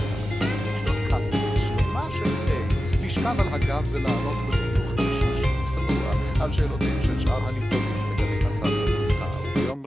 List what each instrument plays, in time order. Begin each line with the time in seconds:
Already playing: picked electric bass G#1, clean electric guitar G#4 C5
0.18 picked electric bass G#1, closed hi-hat
0.31 clean electric guitar F4 G#4
0.41 picked electric bass G#1, clean electric guitar D#4 A#4, lead electric guitar C5, snare, closed hi-hat
0.64 picked electric bass G#1, clean electric guitar G#4 C5, closed hi-hat
0.87 picked electric bass G#1, clean electric guitar D#4 G#4, lead electric guitar A#4, kick, closed hi-hat
1.10 picked electric bass G#1, kick, closed hi-hat
1.32 picked electric bass G#1, clean electric guitar D#4 G4, lead electric guitar G#4, snare, closed hi-hat
1.56 picked electric bass G#1, clean electric guitar F4 G#4, kick, open hi-hat
1.78 picked electric bass F1, clean electric guitar G#4 C5, lead electric guitar C5, kick, closed hi-hat
2.02 picked electric bass F1, closed hi-hat
2.13 clean electric guitar F4 G#4
2.24 picked electric bass F1, clean electric guitar F4 A#4, snare, closed hi-hat
2.47 picked electric bass F1, clean electric guitar G#4 C5, kick, closed hi-hat
2.70 picked electric bass F1, clean electric guitar F4 G#4, kick, closed hi-hat
2.93 picked electric bass F1, kick, closed hi-hat
3.16 picked electric bass F1, clean electric guitar C4 G4, snare, closed hi-hat
3.39 picked electric bass F1, clean electric guitar F4 G#4, kick, open hi-hat
3.61 picked electric bass A#1, clean electric guitar F4 A#4, kick, closed hi-hat
3.84 picked electric bass A#1, closed hi-hat
3.96 clean electric guitar F4 G#4
4.07 picked electric bass A#1, clean electric guitar F4 A#4, lead electric guitar C5, snare, closed hi-hat
4.29 picked electric bass A#1, clean electric guitar G#4 C5, closed hi-hat
4.52 picked electric bass A#1, clean electric guitar F4 G#4, lead electric guitar A#4, kick, closed hi-hat
4.75 picked electric bass A#1, kick, closed hi-hat
4.98 picked electric bass A#1, clean electric guitar C#4 G4, lead electric guitar G#4, snare, closed hi-hat
5.21 picked electric bass A#1, clean electric guitar F4 G#4, kick, open hi-hat
5.43 picked electric bass C2, clean electric guitar G4 C5, lead electric guitar C5, kick, closed hi-hat
5.66 picked electric bass C2, closed hi-hat
5.79 clean electric guitar F4 G#4
5.89 picked electric bass C2, clean electric guitar G4 A#4, snare, closed hi-hat
6.12 picked electric bass C2, clean electric guitar G#4 C5, kick, closed hi-hat
6.35 picked electric bass C2, clean electric guitar G4 A#4, kick, closed hi-hat
6.58 picked electric bass C2, kick, closed hi-hat
6.81 picked electric bass C2, clean electric guitar D#4 G4, snare, closed hi-hat
7.04 picked electric bass C2, clean electric guitar C4 D#4, kick, open hi-hat
7.26 picked electric bass G#1, clean electric guitar G#4 C5, kick, closed hi-hat
7.49 picked electric bass G#1, closed hi-hat
7.61 clean electric guitar F4 G#4
7.72 picked electric bass G#1, clean electric guitar D#4 A#4, lead electric guitar C5, snare, closed hi-hat
7.95 picked electric bass G#1, clean electric guitar G#4 C5, closed hi-hat
8.18 picked electric bass G#1, clean electric guitar D#4 G#4, lead electric guitar A#4, kick, closed hi-hat
8.41 picked electric bass G#1, kick, closed hi-hat
8.63 picked electric bass G#1, clean electric guitar D#4 G4, lead electric guitar G#4, snare, closed hi-hat
8.87 picked electric bass G#1, clean electric guitar F4 G#4, kick, open hi-hat
9.10 picked electric bass F1, clean electric guitar G#4 C5, lead electric guitar C5, kick, closed hi-hat
9.32 picked electric bass F1, closed hi-hat
9.44 clean electric guitar F4 G#4
9.55 picked electric bass F1, clean electric guitar F4 A#4, snare, closed hi-hat